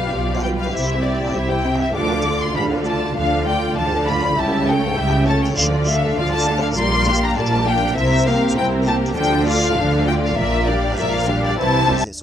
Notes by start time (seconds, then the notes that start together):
Already playing: G3 F4 G4 B4 F5
0.12 B1 B2 F3 F4 G4 D5
0.43 G3 F4 G4 B4 G5
0.60 F5
0.73 C2 C3 E4 G4 C5 E5
1.04 C4 E4 G4 D5 E5
1.34 C2 C3 E4 G4 C5 E5
1.50 G5
1.64 C4 E4 G4 E5
1.81 E5
1.94 D2 D3 F3 D4 A4 F5 D6
2.25 A3 F4 D5
2.41 C6
2.54 D2 D3 F3 D4 A4 F5 B5
2.84 A3 F4 D5 A5
3.14 D2 D3 F3 D4 A4 F5
3.45 A3 F4 D5 G5
3.76 D2 D3 F3 D4 A4 F5 A5
4.07 A3 F4 D5 B5
4.37 C#2 C#3 G3 E4 G4 E5 A5
4.66 A3 C#4 A4 C#5 G5
4.96 C#2 C#3 G3 E4 G4 E5
5.26 A3 C#4 A4 C#5 A5
5.43 G5
5.56 D2 D3 F3 F4 D5 F5
5.87 A3 D4 A4 E5 F5
6.17 D2 D3 F3 F4 D5 F5
6.32 A5
6.46 A3 D4 A4 F5
6.62 F5
6.76 A#1 A#2 G3 F4 A#4 D5 C6
7.07 A#3 D4 G4 F5
7.24 A#5
7.36 A#1 A#2 G3 F4 A#4 D5 A5
7.66 A#3 D4 G4 F5 G5
7.96 C2 C3 C4 E4 A#4 C5 E5
8.26 A#3 C4 G4 A#4 F5
8.55 C2 C3 C4 E4 A#4 C5 G5
8.85 A#3 C4 G4 A#4 A5
9.16 D2 D3 F3 D4 A4 G5
9.46 A3 F4 D5 F5
9.77 D2 D3 F3 D4 A4
10.07 A3 F4 D5 G5
10.24 F5
10.37 A#1 A#2 F3 F4 A#4 D5 E5
10.67 G3 D4 G4 D5 F5
10.98 A#1 A#2 F3 F4 A#4 D5 E5
11.12 F5
11.28 G3 D4 G4 F5
11.44 D5
11.58 C2 C3 E3 E4 C5 A5
11.89 G3 C4 G4 E5